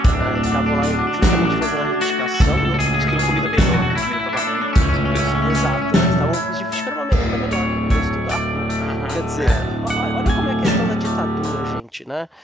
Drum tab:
CC |------|------|------|x-----|
HH |xxxxxx|xxxxxx|xxxxxx|-xxxxx|
SD |---o--|---o--|---o--|------|
BD |o--o--|o--o--|o-----|o-o---|

CC |------|
HH |xxxxxx|
SD |---o--|
BD |o-o---|